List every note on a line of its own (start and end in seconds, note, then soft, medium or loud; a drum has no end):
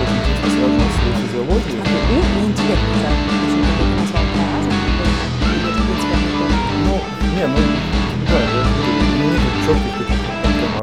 0.00 0.22 A1 loud
0.00 0.24 A2 medium
0.00 0.24 E3 loud
0.00 0.24 A3 loud
0.06 snare loud
0.06 crash medium
0.24 0.41 D2 loud
0.24 0.42 D3 medium
0.24 0.42 A3 loud
0.24 0.43 D4 loud
0.24 kick loud
0.43 0.76 D2 loud
0.43 0.78 D3 medium
0.43 0.78 A3 medium
0.43 0.79 D4 medium
0.43 snare loud
0.43 crash medium
0.78 0.95 E1 medium
0.78 0.96 E2 medium
0.78 0.96 B2 loud
0.78 0.96 E3 loud
0.78 kick loud
0.78 snare loud
0.78 crash medium
0.96 1.13 G1 loud
0.96 1.14 G2 medium
0.96 1.14 D3 medium
0.96 1.15 G3 loud
0.96 kick loud
1.14 snare loud
1.14 crash medium
1.50 kick loud
1.50 snare loud
1.50 crash medium
1.67 muted picked electric bass stroke soft
1.67 muted overdriven electric guitar stroke medium
1.85 2.02 D2 loud
1.85 2.02 D3 medium
1.85 2.02 A3 medium
1.85 2.03 D4 loud
1.85 snare loud
1.85 crash medium
2.03 2.19 E1 medium
2.03 2.20 E2 medium
2.03 2.21 B2 loud
2.03 2.21 E3 loud
2.03 kick loud
2.21 2.38 E1 medium
2.21 2.38 E2 loud
2.21 2.38 B2 loud
2.21 2.39 E3 loud
2.21 kick loud
2.21 snare loud
2.21 crash medium
2.39 2.56 E1 medium
2.39 2.53 E2 medium
2.39 2.53 B2 medium
2.57 2.74 D2 medium
2.57 2.74 D3 medium
2.57 2.74 A3 medium
2.57 2.75 D4 loud
2.57 snare loud
2.57 crash medium
2.75 3.08 A1 loud
2.75 3.10 A2 loud
2.75 3.10 E3 loud
2.75 3.10 A3 loud
2.75 kick loud
2.93 snare loud
2.93 crash medium
3.10 3.27 D2 loud
3.10 3.26 D3 medium
3.10 3.27 A3 loud
3.10 3.28 D4 loud
3.10 kick loud
3.27 3.61 D2 loud
3.27 3.63 D3 medium
3.27 3.63 A3 medium
3.27 3.63 D4 loud
3.27 snare loud
3.27 crash medium
3.63 3.80 E1 medium
3.63 3.79 E2 loud
3.63 3.79 B2 loud
3.63 3.81 E3 loud
3.63 kick loud
3.63 snare loud
3.63 crash medium
3.79 3.98 G1 medium
3.79 3.97 G2 medium
3.79 3.98 D3 medium
3.79 3.99 G3 loud
3.79 kick loud
3.98 snare loud
3.98 crash medium
4.16 4.67 G1 loud
4.16 4.69 G2 medium
4.16 4.70 D3 loud
4.16 4.71 G3 loud
4.16 kick loud
4.34 snare loud
4.34 crash medium
4.69 4.87 F#1 medium
4.69 4.86 F#2 medium
4.69 4.87 C#3 medium
4.69 4.88 F#3 loud
4.69 snare loud
4.69 crash medium
4.86 5.05 E1 medium
4.86 5.04 E2 medium
4.86 5.04 B2 medium
4.86 5.05 E3 loud
4.86 kick loud
5.05 5.22 E1 medium
5.05 5.23 E2 loud
5.05 5.23 B2 loud
5.05 5.24 E3 loud
5.05 kick loud
5.05 snare loud
5.05 crash loud
5.05 crash medium
5.23 5.40 E1 medium
5.23 5.38 E2 medium
5.23 5.39 B2 medium
5.41 5.57 D2 medium
5.41 5.56 D3 medium
5.41 5.58 A3 medium
5.41 5.60 D4 loud
5.41 kick loud
5.41 snare loud
5.41 crash medium
5.45 5.61 G5 medium
5.57 5.92 A1 medium
5.57 5.94 A2 medium
5.57 5.94 E3 loud
5.57 5.94 A3 loud
5.64 5.80 E5 medium
5.77 5.97 D5 medium
5.77 kick loud
5.77 snare loud
5.77 crash medium
5.95 6.13 D2 medium
5.95 6.11 D3 medium
5.95 6.12 A3 loud
5.95 6.13 D4 loud
5.99 6.15 B4 medium
6.12 6.47 D2 loud
6.12 6.48 D3 medium
6.12 6.49 A3 medium
6.12 6.49 D4 loud
6.12 kick loud
6.12 snare loud
6.12 crash medium
6.17 6.33 D5 medium
6.35 6.52 B4 medium
6.48 6.66 E1 medium
6.48 6.66 E2 loud
6.48 6.67 B2 medium
6.48 6.67 E3 loud
6.48 kick loud
6.48 snare loud
6.48 crash medium
6.52 6.68 A#4 medium
6.66 6.84 G1 medium
6.66 6.85 G2 medium
6.66 6.86 D3 loud
6.66 6.85 G3 loud
6.66 6.87 A4 medium
6.84 7.03 G4 medium
6.84 kick loud
6.84 snare loud
6.84 crash medium
7.04 7.21 A4 medium
7.20 7.39 G4 medium
7.20 kick loud
7.20 snare loud
7.20 crash medium
7.38 7.75 E4 medium
7.38 muted overdriven electric guitar stroke medium
7.38 muted picked electric bass stroke soft
7.56 7.73 D2 medium
7.56 7.74 D3 medium
7.56 7.74 A3 medium
7.56 7.75 D4 loud
7.56 kick loud
7.56 snare loud
7.56 crash medium
7.74 7.91 E1 loud
7.74 7.91 E2 loud
7.74 7.91 B2 medium
7.74 7.93 E3 loud
7.92 8.10 E1 medium
7.92 8.08 E2 medium
7.92 8.08 B2 loud
7.92 8.11 E3 loud
7.92 kick loud
7.92 snare loud
7.92 crash medium
8.09 8.28 E1 medium
8.09 8.24 E2 medium
8.09 8.25 B2 medium
8.26 8.45 D2 loud
8.26 8.45 D3 medium
8.26 8.46 A3 medium
8.26 8.46 D4 loud
8.26 kick loud
8.26 snare loud
8.26 crash medium
8.31 8.46 G5 loud
8.46 8.80 A1 loud
8.46 8.81 A2 loud
8.46 8.82 E3 loud
8.46 8.82 A3 loud
8.46 8.64 E5 loud
8.64 8.82 D5 medium
8.64 kick loud
8.64 snare loud
8.64 crash medium
8.81 8.98 D2 medium
8.81 8.99 D3 loud
8.81 9.00 A3 loud
8.81 9.00 D4 loud
8.81 9.02 B4 medium
9.00 9.35 D2 loud
9.00 9.36 D3 medium
9.00 9.36 A3 medium
9.00 9.37 D4 loud
9.00 9.19 D5 loud
9.00 kick loud
9.00 snare loud
9.00 crash medium
9.19 9.36 B4 medium
9.36 9.54 E1 medium
9.36 9.52 E2 loud
9.36 9.53 B2 loud
9.36 9.55 E3 loud
9.36 9.55 A4 medium
9.36 kick loud
9.36 snare loud
9.36 crash medium
9.53 9.72 G1 medium
9.53 9.71 G2 medium
9.53 9.71 D3 medium
9.53 9.72 G3 loud
9.58 9.76 A4 medium
9.73 9.93 G4 medium
9.73 kick loud
9.73 snare loud
9.73 crash medium
9.93 10.09 A4 medium
10.09 10.27 G4 medium
10.09 kick loud
10.09 snare loud
10.09 crash medium
10.26 muted overdriven electric guitar stroke medium
10.26 muted picked electric bass stroke soft
10.30 10.63 E4 loud
10.44 10.61 D2 medium
10.44 10.62 D3 medium
10.44 10.63 A3 medium
10.44 10.63 D4 medium
10.44 kick loud
10.44 snare loud
10.44 crash medium
10.62 10.79 E1 medium
10.62 10.79 E2 medium
10.62 10.79 B2 loud
10.62 10.79 E3 loud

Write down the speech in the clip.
очень тесно связано с твоей физиологией. Смотри, да? ум и интеллект у тебя, почему-то ты это назвал два разных, э, или это, в принципе, одно и то же? Ну, не, ну, это, да, я же говорю, угу. у меня нету четких таких вот там прямо